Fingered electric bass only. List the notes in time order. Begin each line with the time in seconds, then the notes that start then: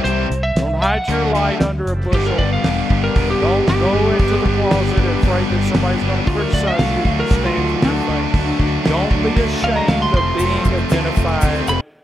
0.04 C2
0.30 C2
0.55 C2
1.08 D2
1.60 D2
1.86 F#1
2.13 G1
2.39 G1
2.64 E1
2.91 G1
3.17 E1
3.42 G1
3.68 G1
3.93 G1
4.20 G1
4.45 G1
4.72 G1
4.98 G1
5.24 G1
5.50 G1
5.76 G1
6.02 G1
6.27 D2
6.53 D2
6.79 C2
7.05 D2
7.31 C2
7.57 D2
7.83 D2
8.09 D2
8.34 D2
8.60 D2
8.87 D2
9.11 D2
9.36 D2
9.62 D2
9.88 D2
10.14 F1
10.39 F1
10.65 F1
10.92 D2
11.18 F1
11.43 D2
11.68 F1